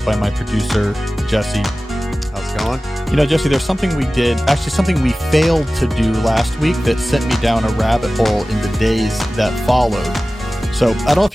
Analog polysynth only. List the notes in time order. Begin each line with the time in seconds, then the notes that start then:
0.00 B3 F#4 A#4 D#5
0.23 B3 F#4 G#4 D#5
0.47 B3 F#4 G#4 D#5
0.71 B3 F#4 G#4 D#5
0.94 B3 F#4 G#4 D#5
1.18 B3 F#4 G#4 D#5
1.42 B3 F#4 G#4 D#5
1.65 B3 F#4 G#4 D#5
1.89 A#3 F#4 G#4 F5
2.36 A#3 F#4 G#4 F5
2.60 A#3 F#4 G#4 F5
2.83 A#3 F#4 G#4 F5
3.07 A#3 F#4 G#4 F5
3.30 A#3 F#4 G#4 F5
3.54 A#3 F#4 G#4 D#5
3.78 A#3 F#4 G#4 F5
4.01 C#4 F#4 A#4 D#5
4.25 C#4 F#4 A#4 F5
4.49 C#4 F#4 A#4 F5
4.72 C#4 F#4 A#4 C#5
4.96 C#4 F#4 A#4 D#5
5.19 C#4 F#4 A#4 D#5
5.43 C#4 F#4 A#4 D#5
5.67 C#4 F#4 A#4 D#5
5.90 B3 F#4 A#4 D#5
6.14 B3 F#4 A#4 D#5
6.38 B3 F#4 A#4 D#5
6.61 B3 F#4 A#4 D#5
6.85 B3 F#4 A#4 D#5
7.09 B3 F#4 A#4 D#5
7.32 B3 F#4 A#4 D#5
7.56 B3 F#4 A#4 D#5
7.79 B3 F#4 G#4 D#5
8.03 B3 F#4 G#4 D#5
8.27 F#4 G#4 D#5
8.50 B3 F#4 G#4 D#5
8.74 B3 F#4 G#4 D#5
8.97 B3 F#4 G#4 D#5
9.21 B3 F#4 G#4 D#5
9.45 A#3 F#4 G#4 F5
9.92 A#3 F#4 G#4 F5
10.15 A#3 F#4 G#4 F5
10.39 A#3 F#4 G#4 C#5
10.63 A#3 F#4 G#4 G#5
10.86 A#3 F#4 G#4 G#5
11.10 A#3 F#4 G#4 F#5